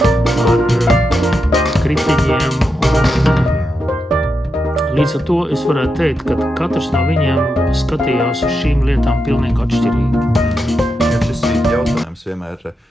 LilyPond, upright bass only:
\new Staff \with { instrumentName = "Upright bass" } { \clef bass \time 4/4 \key ees \major \tempo 4 = 140 bes,,8. bes,,8. bes,,4 f,8. d,8. | ees,8. ees,8. ees,4 bes,,8. c,8. | ees,4. ees,16 bes,,8 ees16 ees,4 ees8 | ees,4. ees,16 ees,8 ees16 ees,4 fes,8 |
f,4. f,16 c,8 f16 f,4 f8 | bes,,4. bes,,16 f,16 bes,,16 bes,16 bes,,8 c,8 d,8 | ees,4. ees,16 bes,,8 ees16 ees,4 ees8 | }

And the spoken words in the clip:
ar kritiņiem un Līdz ar to es varētu teikt, ka katrs no viņiem skatījās uz šīm lietām pilnīgi atšķirīgi. Mm. Jo šis ir jautājums vienmēr,